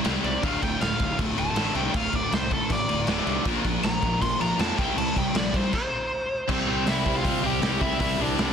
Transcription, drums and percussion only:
0.05 snare loud
0.05 crash medium
0.24 crash medium
0.43 kick loud
0.43 crash medium
0.62 kick medium
0.62 crash medium
0.81 snare loud
0.81 crash medium
0.99 kick medium
0.99 crash medium
1.19 kick loud
1.19 crash medium
1.38 crash medium
1.56 snare loud
1.56 crash medium
1.75 crash medium
1.94 kick loud
1.94 crash medium
2.13 kick medium
2.13 crash medium
2.32 snare loud
2.32 crash medium
2.51 kick medium
2.51 crash medium
2.70 kick loud
2.70 crash medium
2.89 crash medium
3.07 snare loud
3.07 crash medium
3.27 crash medium
3.45 kick loud
3.45 crash medium
3.65 kick loud
3.65 crash medium
3.83 snare loud
3.83 crash medium
4.02 kick medium
4.02 crash medium
4.22 kick loud
4.22 crash medium
4.41 crash medium
4.59 snare loud
4.59 crash medium
4.78 kick loud
4.78 crash medium
4.98 crash medium
5.16 kick loud
5.16 crash medium
5.35 snare loud
5.35 crash medium
5.54 kick medium
5.54 crash medium
5.73 kick loud
5.73 crash loud
6.49 kick loud
6.49 crash loud
6.87 snare loud
6.87 open hi-hat medium
7.06 kick loud
7.24 kick loud
7.24 open hi-hat medium
7.62 snare loud
7.62 open hi-hat medium
7.81 kick medium
8.00 kick loud
8.00 open hi-hat medium
8.38 snare loud
8.38 open hi-hat medium

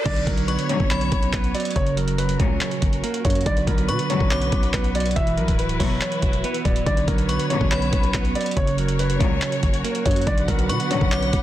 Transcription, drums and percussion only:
0.06 kick loud
0.06 closed hi-hat medium
0.06 crash loud
0.16 closed hi-hat medium
0.27 kick loud
0.27 closed hi-hat medium
0.37 closed hi-hat medium
0.48 closed hi-hat medium
0.59 closed hi-hat medium
0.69 closed hi-hat medium
0.80 kick loud
0.91 clap loud
0.91 closed hi-hat medium
1.01 closed hi-hat medium
1.12 kick loud
1.12 closed hi-hat medium
1.23 closed hi-hat medium
1.33 kick loud
1.33 clap loud
1.33 closed hi-hat loud
1.44 closed hi-hat medium
1.55 closed hi-hat medium
1.60 closed hi-hat medium
1.65 closed hi-hat medium
1.70 closed hi-hat soft
1.76 kick loud
1.76 closed hi-hat medium
1.86 closed hi-hat medium
1.97 closed hi-hat medium
2.08 closed hi-hat medium
2.18 closed hi-hat medium
2.29 closed hi-hat medium
2.40 kick loud
2.40 closed hi-hat medium
2.61 clap loud
2.61 closed hi-hat medium
2.71 closed hi-hat medium
2.82 kick loud
2.82 closed hi-hat medium
2.93 closed hi-hat medium
3.04 closed hi-hat loud
3.14 closed hi-hat medium
3.25 kick loud
3.25 closed hi-hat medium
3.30 closed hi-hat medium
3.35 closed hi-hat medium
3.41 closed hi-hat soft
3.46 kick loud
3.46 closed hi-hat medium
3.57 closed hi-hat medium
3.67 kick loud
3.67 closed hi-hat medium
3.78 closed hi-hat medium
3.89 closed hi-hat medium
3.99 closed hi-hat medium
4.10 closed hi-hat medium
4.20 kick loud
4.31 clap loud
4.31 closed hi-hat medium
4.42 closed hi-hat medium
4.52 kick loud
4.52 closed hi-hat medium
4.63 closed hi-hat medium
4.74 kick loud
4.74 clap loud
4.74 closed hi-hat loud
4.84 closed hi-hat medium
4.95 closed hi-hat medium
5.00 closed hi-hat medium
5.06 closed hi-hat medium
5.11 closed hi-hat soft
5.16 kick loud
5.16 closed hi-hat medium
5.27 closed hi-hat medium
5.37 closed hi-hat soft
5.48 kick medium
5.48 closed hi-hat medium
5.59 closed hi-hat medium
5.69 closed hi-hat medium
5.80 kick loud
5.80 open hi-hat medium
6.01 clap loud
6.01 closed hi-hat medium
6.12 closed hi-hat medium
6.22 kick loud
6.22 closed hi-hat medium
6.33 closed hi-hat medium
6.44 closed hi-hat loud
6.54 closed hi-hat medium
6.65 kick loud
6.65 closed hi-hat medium
6.76 closed hi-hat medium
6.86 kick loud
6.86 closed hi-hat medium
6.97 closed hi-hat medium
7.08 kick loud
7.08 closed hi-hat medium
7.18 closed hi-hat medium
7.29 closed hi-hat medium
7.39 closed hi-hat medium
7.50 closed hi-hat medium
7.61 kick loud
7.72 clap loud
7.72 closed hi-hat medium
7.82 closed hi-hat medium
7.93 kick loud
7.93 closed hi-hat medium
8.03 closed hi-hat medium
8.14 kick loud
8.14 clap loud
8.14 closed hi-hat loud
8.25 closed hi-hat medium
8.35 closed hi-hat medium
8.41 closed hi-hat medium
8.46 closed hi-hat medium
8.51 closed hi-hat soft
8.57 kick loud
8.57 closed hi-hat medium
8.67 closed hi-hat medium
8.78 closed hi-hat medium
8.88 closed hi-hat medium
8.99 closed hi-hat medium
9.10 closed hi-hat medium
9.20 kick loud
9.20 closed hi-hat medium
9.42 clap loud
9.42 closed hi-hat medium
9.52 closed hi-hat medium
9.63 kick loud
9.63 closed hi-hat medium
9.74 closed hi-hat medium
9.84 closed hi-hat medium
9.95 closed hi-hat medium
10.06 kick loud
10.06 closed hi-hat medium
10.11 closed hi-hat medium
10.16 closed hi-hat medium
10.22 closed hi-hat soft
10.27 kick loud
10.27 closed hi-hat medium
10.38 closed hi-hat medium
10.48 kick loud
10.48 closed hi-hat medium
10.59 closed hi-hat medium
10.69 closed hi-hat medium
10.80 closed hi-hat medium
10.91 closed hi-hat medium
11.01 kick medium
11.12 clap loud
11.12 closed hi-hat medium
11.22 closed hi-hat medium
11.33 kick loud
11.33 closed hi-hat medium

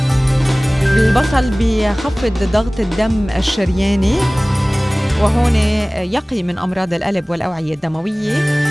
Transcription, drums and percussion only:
0.12 kick loud
0.12 open hi-hat medium
0.30 open hi-hat medium
0.40 snare medium
0.49 snare loud
0.49 open hi-hat medium
0.68 kick medium
0.68 open hi-hat medium
0.86 open hi-hat medium
1.05 kick loud
1.05 open hi-hat medium
1.15 snare soft
1.24 snare loud
1.24 open hi-hat medium
1.34 kick loud
1.42 open hi-hat medium
1.52 snare medium
1.61 kick loud
1.61 open hi-hat medium
1.80 snare medium
1.80 open hi-hat medium
1.90 snare medium
1.98 snare loud
1.98 open hi-hat medium
2.08 kick medium
2.17 snare loud
2.17 open hi-hat medium
2.35 snare loud
2.35 open hi-hat medium
2.45 snare medium
2.54 kick loud
2.54 open hi-hat medium
2.73 open hi-hat medium
2.83 snare soft
2.92 snare loud
2.92 open hi-hat medium
3.10 kick loud
3.10 open hi-hat medium
3.29 open hi-hat medium
3.39 snare medium
3.47 snare loud
3.47 open hi-hat medium
3.66 kick loud
3.66 open hi-hat medium
3.85 open hi-hat medium
4.03 kick loud
4.03 open hi-hat medium
4.13 snare soft
4.22 snare loud
4.22 open hi-hat medium
4.32 kick loud
4.41 open hi-hat medium
4.50 snare medium
4.59 kick loud
4.59 open hi-hat medium
4.78 snare medium
4.78 open hi-hat medium
4.88 snare medium
4.96 snare loud
4.96 open hi-hat medium
5.06 kick medium
5.15 snare loud
5.15 open hi-hat medium
5.34 kick medium
5.34 open hi-hat medium
5.52 open hi-hat medium
5.62 snare medium
5.71 open hi-hat medium
5.81 snare loud
5.89 open hi-hat medium
5.99 snare medium

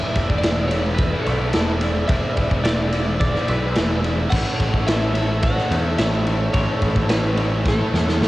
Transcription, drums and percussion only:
0.15 kick medium
0.15 ride medium
0.30 kick medium
0.43 snare loud
0.43 ride loud
0.71 ride medium
0.98 kick loud
0.98 ride loud
1.27 ride medium
1.53 snare loud
1.53 ride loud
1.81 ride medium
2.09 kick loud
2.09 ride loud
2.37 kick medium
2.37 ride medium
2.51 kick medium
2.65 snare loud
2.65 ride loud
2.92 ride medium
3.21 kick loud
3.21 ride medium
3.35 snare soft
3.48 ride medium
3.75 snare loud
3.75 ride loud
4.04 ride medium
4.32 kick loud
4.32 crash loud
4.60 kick medium
4.60 ride medium
4.74 kick medium
4.88 snare loud
4.88 ride loud
5.15 ride medium
5.42 kick loud
5.42 ride loud
5.58 snare soft
5.71 ride medium
5.98 snare loud
5.98 ride loud
6.27 ride medium
6.54 kick loud
6.54 ride medium
6.82 kick medium
6.82 ride medium
6.96 kick medium
7.09 snare loud
7.09 ride loud
7.37 ride medium
7.66 kick loud
7.66 snare medium
7.94 snare medium
8.09 snare medium
8.22 snare medium

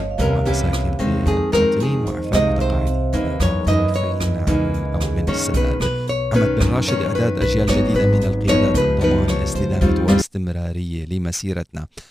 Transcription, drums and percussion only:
0.19 kick medium
0.19 closed hi-hat medium
0.46 closed hi-hat soft
0.73 cross-stick medium
0.73 closed hi-hat soft
0.99 kick soft
0.99 closed hi-hat soft
1.26 kick medium
1.26 closed hi-hat medium
1.53 cross-stick medium
1.53 closed hi-hat soft
1.80 closed hi-hat soft
2.06 kick soft
2.06 closed hi-hat soft
2.33 kick medium
2.33 cross-stick medium
2.33 closed hi-hat medium
2.60 closed hi-hat soft
2.86 closed hi-hat soft
3.13 kick soft
3.13 closed hi-hat soft
3.40 kick medium
3.40 cross-stick medium
3.40 closed hi-hat medium
3.67 closed hi-hat soft
3.93 closed hi-hat soft
4.20 kick soft
4.20 cross-stick medium
4.20 closed hi-hat soft
4.47 kick medium
4.47 closed hi-hat medium
4.74 closed hi-hat soft
5.00 cross-stick medium
5.00 closed hi-hat soft
5.27 kick soft
5.27 closed hi-hat soft
5.54 kick medium
5.54 closed hi-hat medium
5.81 cross-stick medium
5.81 closed hi-hat soft
6.07 closed hi-hat soft
6.34 kick soft
6.34 closed hi-hat soft
6.60 kick medium
6.60 cross-stick medium
6.60 closed hi-hat medium
6.87 closed hi-hat soft
7.15 closed hi-hat soft
7.41 kick soft
7.41 closed hi-hat soft
7.67 kick medium
7.67 cross-stick medium
7.67 closed hi-hat medium
7.94 closed hi-hat soft
8.21 closed hi-hat soft
8.48 kick soft
8.48 cross-stick medium
8.48 closed hi-hat soft
8.74 kick medium
8.74 closed hi-hat medium
9.01 closed hi-hat soft
9.28 cross-stick medium
9.28 closed hi-hat soft
9.55 kick soft
9.55 closed hi-hat soft
9.81 kick medium
9.81 closed hi-hat medium
10.08 cross-stick medium
10.08 closed hi-hat soft

